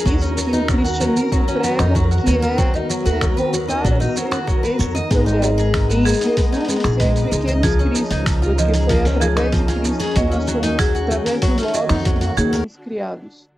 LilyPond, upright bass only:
\new Staff \with { instrumentName = "Upright bass" } { \clef bass \time 4/4 \key dis \minor \tempo 4 = 95 dis,4. r4 r16 eis,8 r16 dis,8~ | dis,16 r8 dis,4~ dis,16 ais,,16 r4 r16 eis,16 r16 | gis,,4. r4 r16 ais,,8 r16 cis,8~ | cis,16 r8 cis,2~ cis,8. r8 |
dis,4. r4 r16 eis,8 r16 dis,8 | }